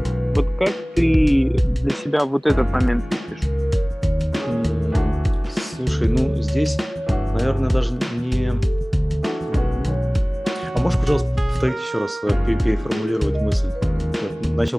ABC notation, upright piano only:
X:1
M:4/4
L:1/8
Q:"Swing 16ths" 1/4=98
K:Blyd
V:1 name="Upright piano"
[D,G,CE]6- [D,G,CE] z | [D,G,C=E^E]6 [D,G,C=G^G]2 | [=E,=A,=DF]6- [E,A,DF] [E,A,DF]- | [=E,=A,=DF]6 [E,A,DF] [^D,G,CF]- |
[D,G,CF]6- [D,G,CF] z | [D,G,CE]4- [D,G,CE] [D,G,CE]3 |]